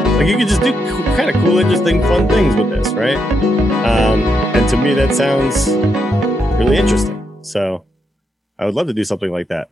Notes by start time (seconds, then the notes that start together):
Already playing: D#3 F#3
0.05 G#1 G#3 B3 D#4 F#4 G#4 A#4 B4
0.13 B4
0.23 muted clean electric guitar stroke
0.33 B3
0.50 B1 B3 D#4 F#4 G#4 B4
0.61 B3 D#4 F#4 G#4 B4
0.78 muted clean electric guitar stroke
0.90 G#1
1.06 G#1 B3 C#4 D#4 F#4 G#4 B4
1.18 muted clean electric guitar stroke
1.34 G#2 B3
1.45 G#3 C#4 D#4 F#4 B4
1.62 G#2 B3 D#4 F#4 G#4 B4
1.74 B3 F4 C#5
1.90 G#1 F#4 D#5, muted clean electric guitar stroke
2.01 A#1 B3 D#4 F#4 G#4 B4 F5
2.18 A1 G#3 A#4 F#5
2.29 G#1 D#3 F#3 G#3 B3 D#4 F#4 G#4 B4
2.47 muted clean electric guitar stroke
2.57 B3
2.75 F#1
2.85 B3
3.03 muted clean electric guitar stroke
3.13 G#1 B3 D#4 F#4 G#4 B4
3.31 G#1 C#4
3.42 G#3 D#4 F#4 B4, muted clean electric guitar stroke
3.59 B1 D#4
3.70 B3 C#4 D#4 F#4 G#4 B4
3.87 G#1
3.98 G#1 B3
4.15 muted clean electric guitar stroke
4.26 B1 B3 D#4 F#4 G#4 B4
4.43 G#3
4.54 G#1 G#3 B3 D#4 F#4 G#4 B4
4.71 muted clean electric guitar stroke
4.82 B3
4.99 B1
5.10 B3
5.27 muted clean electric guitar stroke
5.38 G#1 B3 D#4 F#4 G#4 B4
5.55 G#1 C#4
5.66 G#3 D#4 F#4 B4, muted clean electric guitar stroke
5.83 G#2 D#4
5.94 B3 C#4 D#4 F#4 G#4 B4
6.11 G#2 G#4 F5
6.22 B3 A#4 F#5
6.39 G#1 B4 G#5, muted clean electric guitar stroke
6.50 A#1 A#4 F#5
6.67 A1 G#3 F#4 D#5
6.78 G#1 D#3 F#3 G#3 B3 D#4 F#4 G#4 B4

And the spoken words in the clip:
Like you could just do co- kind of cool, interesting, fun things with this, right? Um, and to me, that sounds really interesting. So I would love to do something like that.